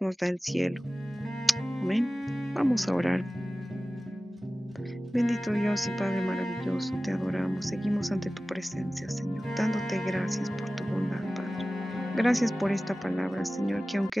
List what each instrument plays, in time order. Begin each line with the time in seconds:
0.47 felt piano C#3 G#3 A#3
0.84 felt piano C#3 G#3 A#3
0.88 cello G#3
1.20 felt piano C#3 G#3 A#3
1.25 cello A#3
1.56 felt piano C#3 G#3 A#3, cello C4
1.91 felt piano G#3 A#3
1.96 cello C#4
2.27 felt piano C#3 G#3 A#3
2.62 felt piano C3 F#3 G#3, cello F#3
2.98 felt piano C3 F#3 G#3
3.34 felt piano C3 F#3 G#3
3.70 felt piano C3 F#3 G#3
4.06 felt piano F#3 G#3
4.42 felt piano C3 F#3 G#3
4.77 felt piano C3 F3 A#3
5.14 felt piano C3 F3 A#3, cello A#3
5.49 felt piano C3 F3 A#3
5.53 cello A#3
5.85 felt piano C3 F3 A#3
6.21 felt piano F3 A#3
6.56 felt piano C3 F3 A#3, cello C4
6.92 felt piano F2 C#3 F3 C4
6.96 cello G#3
7.28 felt piano F2 C#3 F3 C4
7.64 felt piano F2 C#3 F3 C4
7.68 cello G#3
8.00 felt piano F2 C#3 F3 C4, cello F3
8.36 felt piano F3 C4
8.72 felt piano F2 C#3 F3 C4
9.06 string section C#3 F3 G#3 A#3 F4, felt piano C#3 G#3 A#3
9.43 felt piano C#3 G#3 A#3, cello A#3
9.79 felt piano C#3 G#3 A#3
10.15 felt piano C#3 G#3 A#3, cello G#3
10.51 felt piano C#3 G#3 A#3
10.87 felt piano C#3 G#3 A#3
11.22 string section D#3 F#3 C4 F#4, felt piano F#3 G#3 C4
11.27 cello F#3
11.58 felt piano F#3 G#3 C4
11.94 felt piano F#3 G#3 C4
12.29 felt piano F#3 G#3 C4
12.33 cello D#3
12.66 felt piano F#3 G#3 C4
13.02 felt piano F#3 G#3 C4
13.37 felt piano F3 A#3 C4, string section A#3 C4 F4
13.73 felt piano F3 A#3 C4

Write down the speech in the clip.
nos da el cielo. Amén. Vamos a orar. Bendito Dios y Padre maravilloso, te adoramos. Seguimos ante tu presencia, Señor, dándote gracias por tu bondad, Padre. Gracias por esta palabra, Señor, que aunque